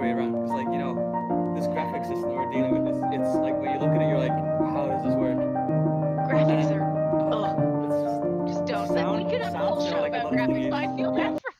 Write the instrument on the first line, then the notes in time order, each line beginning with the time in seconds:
upright piano
Already playing: A#5
0.01 A#2 F5
0.17 F4
0.34 D5
0.50 A#5
0.66 F3 F5
0.81 F4
0.97 D5
1.13 A#5
1.29 F3 D4 F5
1.45 F4
1.61 D5
1.77 A#5
1.93 F5
2.08 F4
2.23 D5
2.37 A#5
2.55 C3 D#5
2.71 D#4
2.86 D5
3.02 G5
3.18 C4 D#5
3.34 D#4
3.50 D5
3.66 G5
3.81 D#3 D4 D#5
3.96 D#4
4.13 D5
4.29 G5
4.43 D#5
4.60 D#4
4.75 D5
4.90 G5
5.05 C3 D#5
5.21 D#4
5.38 D5
5.55 G5
5.68 D#3 D#5
5.85 D#4
6.02 D5
6.18 G5
6.32 D#3 D4 D#5
6.48 D#4
6.65 D5
6.80 G5
6.95 D#5
7.13 D#4
7.27 D5
7.43 G5
7.58 D3 D5
7.74 D4
7.90 D5
8.05 F5
8.22 F3 D5
8.39 D4
8.56 D5
8.72 F5
8.89 F3 D4 D5
9.07 D4
9.25 D5
9.42 F5
9.60 D5
9.76 D4
9.94 D5
10.12 F5
10.31 C3 D#5
10.48 D#4
10.64 D5
10.83 G5
10.98 C4 D#5
11.17 D#4
11.35 D5